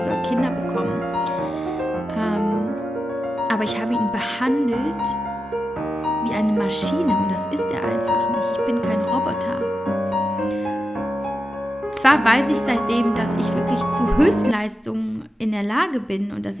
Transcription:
Already playing: F2 C4 F4 A4 C5 F5
0.10 A5
0.24 C5
0.38 A#1
0.50 C#4
0.62 F4
0.75 A#4
0.88 C#5
1.02 F5
1.14 A#5
1.27 C#5
1.38 D#2
1.53 D#4
1.66 F#4
1.79 C5
1.94 F2
2.09 D#4
2.22 F4
2.36 A4
2.51 A#2
2.67 C#4
2.81 F4
2.95 A#4
3.09 C#5
3.23 F5
3.38 A#5
3.53 C#5
3.66 A#2 F5
3.93 A#5
4.20 F5
4.47 A#4
4.72 C#2 F5
4.99 A#5
5.25 F5
5.52 A#4
5.76 D#2 D#5
6.04 A#5
6.30 D#5
6.57 A#4
6.82 F#2 D#5
7.08 A#5
7.33 D#5
7.59 A#4
7.83 A#2 C#5
8.08 A#5
8.34 C#5
8.59 A#4
8.83 F#2 C#5
9.07 A#5
9.34 C#5
9.61 A#4
9.86 G2 C#5
10.12 A#5
10.38 G#2 C5
10.65 G#5
10.95 C#2 C#5
11.24 G#5
11.53 C#5
11.83 G#4
12.11 C#2
12.24 G#3
12.38 C#5
12.52 G#4
12.66 F5
12.77 C#6
12.91 F5
13.04 G#4
13.15 F1 F2
13.30 G#3
13.43 C#5
13.56 G#4
13.68 G#5
13.81 C#6
13.93 G#5
14.07 G#4
14.19 G#1 G#2
14.32 G#3
14.44 C5

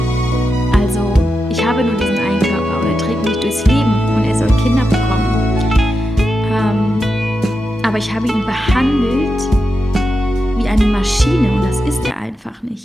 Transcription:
Already playing: B1 F#3 A3 B3 D#4 F#4 A4 F#5 B5 C#6 D#6
0.32 B3 D#4, ride
0.53 B5
0.74 F#4 G#5, kick, ride
1.14 E2 E3 B4 E5 G#5, kick, ride
1.57 B3 A4 B4, ride
1.98 E2 B3 D4 B4, ride
2.40 B3 G#4 C#5, snare, ride
2.82 E3 D4, ride
3.24 G#4 B4, ride
3.65 A1 E3 A3 C#4 A4 E6, kick, ride
4.07 A3 E4, ride
4.49 A1 A3 C#4 D6, kick, ride
4.90 A3 E4 F#4 C#6, snare, ride
5.33 A3 C#4, ride
5.55 A5
5.71 E4 A4, ride
5.76 G#4, kick
6.16 A1 A3 A4 B4 E5 A5 C#6, kick, closed hi-hat
6.58 E4, closed hi-hat
7.00 A1 A3 B4, closed hi-hat
7.42 E4, snare, closed hi-hat
7.85 closed hi-hat
8.27 A4, closed hi-hat
8.68 F#1 F#3 G#4 A#4 F#5, kick, closed hi-hat
9.11 C#4, closed hi-hat
9.52 F#1 F#3, kick, closed hi-hat
9.94 C#4 F#4, snare, closed hi-hat
10.35 closed hi-hat
10.77 G#4, kick, closed hi-hat
11.19 B1 B3 A4 D#5 B5, kick, closed hi-hat
11.62 F#4, closed hi-hat
12.03 B1 B3 B4, closed hi-hat

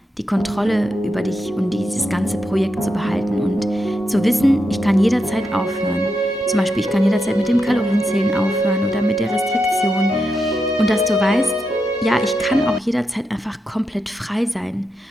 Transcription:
0.37 C#2
0.65 G#2
0.91 G#4
1.19 G#2
1.45 F#4
1.71 G#2
1.98 F#2
2.25 G#2
2.51 F#4
2.77 C#2
3.04 G#2
3.31 G#4
3.57 G#2
3.84 F#4
4.13 G#2
4.40 F#2
4.67 G#2
4.95 F#4
5.23 C#2 C#5
5.64 F#4 C#5
6.05 G#4 C#5
6.46 F#4 C#5
6.85 G#4 B4 C#5
7.27 F#4 C#5
7.66 C#2 C#5
8.07 F#4 C#5
8.47 G#4 C#5
8.88 F#4 C#5
9.29 G#4 C#5 F#5
9.71 F#4 C#5
10.10 D#2 D#5
10.51 F#4 B4
10.90 A4 B4
11.30 F#4 B4
11.70 A4 B4 C#5
12.11 F#4 B4
12.49 D#2 D#5

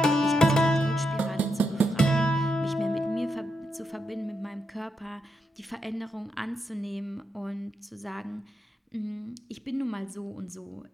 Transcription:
0.04 D4, riq, darbuka tek
0.24 riq
0.41 E4, riq, darbuka dum
0.50 D4
0.56 E4
0.81 riq, darbuka ka
1.19 riq, darbuka tek
1.39 riq
1.60 riq, darbuka ka
1.80 riq, darbuka ka
1.99 E4, riq, darbuka dum

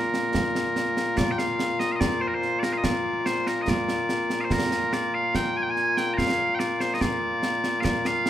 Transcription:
Already playing: A#2 A#3 F4 A#4
0.14 snare
0.34 concert bass drum, snare
0.55 snare
0.76 snare
0.97 snare
1.17 D5, concert bass drum, snare
1.31 G5
1.38 F5, snare
1.59 snare
1.80 D#5, snare
1.92 D#5 F5
2.00 D5, concert bass drum, snare
2.21 C5
2.28 A#4
2.35 C5
2.42 snare
2.59 D5, snare
2.63 A#4
2.73 F5
2.78 D#5
2.84 D5, concert bass drum, snare
3.26 C5, snare
3.47 A#4, snare
3.62 D#5
3.68 D5, concert bass drum, snare
3.88 snare
4.09 snare
4.30 snare
4.41 C5 F5
4.50 A#4, concert bass drum, snare
4.72 snare
4.93 D5, snare
5.14 F5
5.35 G5, concert bass drum, snare
5.57 G#5
5.62 G5
5.70 G#5
5.76 snare
5.97 G5, snare
6.14 F5 A#5
6.18 concert bass drum, snare
6.55 G5
6.59 D5, snare
6.80 C5, snare
6.94 D#5
7.01 D5, concert bass drum, snare
7.43 snare
7.64 snare
7.80 D5 F5
7.85 concert bass drum, snare
8.05 F5, snare
8.26 snare

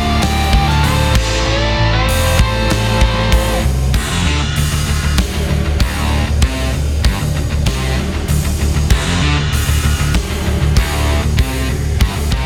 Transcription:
Already playing: D1 D2 A2 D3 D5 F5
0.22 D1 D5 G5, snare, open hi-hat
0.53 D2 A2 D3, kick
0.68 F5 A5, snare
0.83 D1 D2 A2 D3 A4 C5, open hi-hat
1.15 A1 A2 E3 A3, kick, crash
1.46 A1 A4 D5
1.78 A1
1.93 G4 C5
2.08 E1, open hi-hat
2.38 A1 A4 C5, kick
2.70 A1 A2 E3 A3, snare, open hi-hat
3.01 A2 E3 A3, kick
3.32 A1, kick, open hi-hat
3.63 C2
3.94 D1 D2, kick, crash
4.09 F1 F2
4.25 D2 D3
4.41 D1 D2
4.56 D1 D2, open hi-hat
4.72 D1 D2
4.88 D1 D2
5.03 D1 D2
5.18 kick, snare, open hi-hat
5.34 D1 D2
5.49 D1 D2
5.65 D1 D2
5.80 D1 D2, kick, open hi-hat
6.27 D1 D2
6.42 C2 C3, kick, open hi-hat
6.73 D1 D2
7.04 G1 G2, kick, open hi-hat
7.19 D1 D2
7.35 D1 D2
7.50 D1 D2
7.66 C2 C3, kick, snare, open hi-hat
7.97 D1 D2
8.13 D1 D2
8.28 D1 D2, open hi-hat
8.43 D1 D2
8.58 D1 D2
8.75 D1 D2
8.90 D1 D2, kick, crash
9.05 F1 F2
9.21 D2 D3
9.36 D1 D2
9.51 D1 D2, open hi-hat
9.66 D1 D2
9.82 D1 D2
9.98 D1 D2
10.14 kick, snare, open hi-hat
10.29 D1 D2
10.45 D1 D2
10.60 D1 D2
10.76 D1 D2, kick, open hi-hat
11.23 D1 D2
11.39 C2 C3, kick, open hi-hat
11.70 D1 D2
12.01 G1 G2, kick, open hi-hat
12.16 D1 D2
12.32 C2 C3, kick

